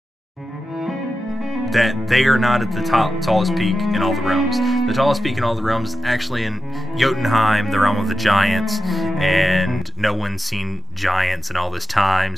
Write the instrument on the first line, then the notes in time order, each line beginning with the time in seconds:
cello
0.37 C#3
0.50 D3
0.63 E3
0.89 C#4
1.03 B3
1.16 A3
1.41 C#4
1.55 B3
1.68 A3
1.94 A2
2.08 G#3
2.21 A3
2.46 G#3
2.61 F#3
2.72 E3
2.98 D3
3.11 E3
3.23 F#3
3.47 E3
3.60 F#3
3.72 G#3
3.97 E4
4.11 D4
4.22 C#4
4.48 B3
4.88 A3
5.00 G#3
5.27 G#2
5.55 E2
6.61 C#3
6.75 D3
6.87 E3
7.13 C#4
7.27 B3
7.38 A3
7.64 C#4
7.78 B3
7.91 A3
8.16 A2
8.29 G#3
8.41 A3
8.66 G#3
8.79 F#3
8.91 E3
9.16 D3
9.30 E3
9.42 F#3
9.67 B2